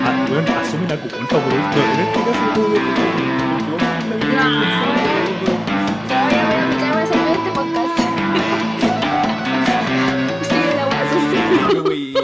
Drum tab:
CC |----------------|x---------------|----------------|x---------------|
RD |x-x-x-x-x-x-x-x-|--x-x-x-x-x-x-x-|x-x-x-x-x-x-----|--x-x-x-x-x-x-x-|
SD |----o-------o---|----o-------o---|----o----------o|----o-------o---|
T1 |----------------|----------------|------------o---|----------------|
T2 |----------------|----------------|--------------o-|----------------|
BD |o-------o-----o-|o-----o-o-----o-|o-------o-------|o-----o-o-----o-|

CC |----------------|x---------------|----------------|
RD |x-x-x-x-x-x-x-x-|--x-x-x-x-x-x-x-|x-x-x-x-x-x-----|
SD |----o-------o---|----o-------o---|----o-------o---|
T1 |----------------|----------------|----------------|
T2 |----------------|----------------|--------------o-|
BD |o-------o-----o-|o-----o-o-----o-|o-------o------o|